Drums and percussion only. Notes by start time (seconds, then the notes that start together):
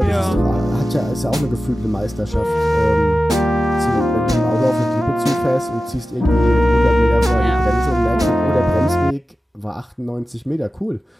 0.35 brush sweep
1.33 brush sweep, snare, hi-hat pedal
2.31 brush sweep
3.30 brush sweep, snare, hi-hat pedal
4.28 brush sweep, snare
5.25 brush sweep, snare, hi-hat pedal
6.23 brush sweep
7.22 brush sweep, snare, hi-hat pedal
8.19 brush sweep, snare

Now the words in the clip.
Das Ja. ist doch, hat ja, ist ja auch eine gefühlte Meisterschaft. Ja. Ähm, zu, wenn du mit dem Auto auf eine Klippe zufährst und ziehst irgendwie 100 Meter vor Ja. die Bremse und merkst dann, oh, der Bremsweg war 98 Meter, cool.